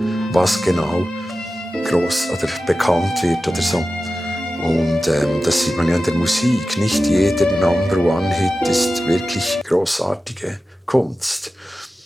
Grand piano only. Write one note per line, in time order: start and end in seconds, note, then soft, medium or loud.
0.00 3.43 A2 soft
1.74 3.43 C4 soft
1.74 3.43 E4 soft
1.74 3.43 A4 soft
3.47 6.88 F2 soft
5.21 6.88 C4 soft
5.21 6.88 F4 soft
5.21 6.88 A4 soft
6.91 9.61 D2 soft
8.61 9.61 B3 soft
8.61 9.61 F4 soft
8.61 9.61 B4 soft